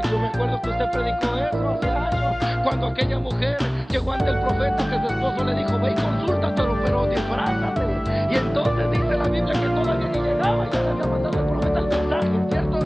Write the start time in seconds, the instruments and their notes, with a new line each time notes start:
Already playing: grand piano A#3 D4 F4 A#4 D5
0.04 analog synth bass A#1, analog synth lead A5, snare, clap, closed hi-hat
0.34 analog synth bass A#1, analog synth lead G5, closed hi-hat
0.63 analog synth bass A#1, analog synth lead F5, closed hi-hat
0.93 analog synth bass A#1, closed hi-hat
1.23 analog synth bass A#1, snare, clap, closed hi-hat
1.52 analog synth bass A1, grand piano A#3 D4 F4 A#4 D5, analog synth lead E5, closed hi-hat
1.82 analog synth bass A#1, analog synth lead F5, kick, closed hi-hat
2.12 analog synth bass A#1, analog synth lead F5, kick, closed hi-hat
2.42 analog synth bass A#1, snare, clap, closed hi-hat
2.71 analog synth bass C2, closed hi-hat
3.01 analog synth bass A#1, kick, closed hi-hat
3.31 analog synth bass A#1, closed hi-hat
3.60 analog synth bass C2, snare, clap, closed hi-hat
3.90 analog synth bass F1, kick, open hi-hat
4.13 analog synth lead G5
4.20 analog synth bass G1, analog synth pad D3 G3 A3 G4, grand piano A3 D4 G4 A4 D5, analog synth lead F#5, kick, closed hi-hat
4.49 analog synth bass G1, kick, closed hi-hat
4.79 analog synth bass G1, analog synth lead G5, snare, clap, closed hi-hat
5.09 analog synth bass A1, analog synth lead F#5, closed hi-hat
5.39 analog synth bass G1, analog synth lead E5, closed hi-hat
5.68 analog synth bass G1, closed hi-hat
5.98 analog synth bass A1, snare, clap, closed hi-hat
6.28 analog synth bass F#1, analog synth lead D5, closed hi-hat
6.57 analog synth bass G1, grand piano A3 D4 G4 A4 D5, analog synth lead D5, kick, closed hi-hat
6.87 analog synth bass G1, kick, closed hi-hat
7.17 analog synth bass G1, analog synth lead G5, snare, clap, closed hi-hat
7.46 analog synth bass A1, analog synth lead F#5, closed hi-hat
7.76 analog synth bass G1, analog synth lead E5, kick, closed hi-hat
8.06 analog synth bass G1, closed hi-hat
8.36 analog synth bass A1, snare, clap, closed hi-hat
8.65 analog synth bass A#1, analog synth pad F3 A#3 F4, grand piano A#3 D4 F4 A#4 D5, analog synth lead D5, kick, closed hi-hat
8.95 analog synth lead D5, kick, closed hi-hat
9.02 analog synth lead E5
9.09 analog synth lead D5
9.24 analog synth bass A#1, kick, closed hi-hat
9.54 analog synth bass A#1, analog synth lead F5, snare, clap, closed hi-hat
9.84 analog synth bass C2, analog synth lead E5, closed hi-hat
10.14 analog synth bass A#1, analog synth lead D5, closed hi-hat
10.43 analog synth bass A#1, closed hi-hat
10.73 analog synth bass A#1, analog synth lead C5, snare, clap, closed hi-hat
11.03 analog synth bass C2, closed hi-hat
11.33 analog synth bass D2, analog synth pad F#3 A3 F#4, grand piano A3 D4 F#4 A4 D5, analog synth lead D5, kick, closed hi-hat
11.62 analog synth bass D2, kick, closed hi-hat
11.92 analog synth bass D2, snare, clap, closed hi-hat
12.22 analog synth bass F#2, closed hi-hat
12.51 analog synth bass D2, kick, closed hi-hat, high tom
12.81 analog synth bass D2, closed hi-hat